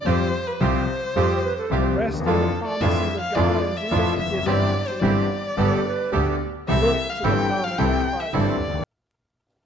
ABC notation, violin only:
X:1
M:4/4
L:1/16
Q:1/4=109
K:C
V:1 name="Violin"
c3 B c8- c2 z2 | A3 d e3 f d3 e3 e2 | d3 c d8- d2 z2 | e3 f g3 f g3 e d4 |]